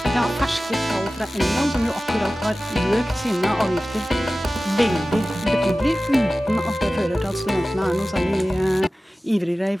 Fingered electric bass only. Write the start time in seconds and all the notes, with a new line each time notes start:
0.06 B1
0.40 A1
0.73 A1
1.07 C2
1.41 E2
1.74 E1
2.08 E1
2.42 G#1
2.76 B1
3.10 A1
3.44 A1
3.77 C2
4.11 F1
4.45 E1
4.79 E1
5.13 G#1
5.46 B1
5.80 A1
6.14 C2
6.48 E2
6.81 E2
7.15 A1
7.49 C2
7.83 E2
8.16 E2
8.50 D2
8.83 F2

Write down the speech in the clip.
Jeg har ferske tall fra England som jo akkurat har økt sine avgifter veldig betydelig, uten at det fører til at studentene er noe særlig uh, ivrigere i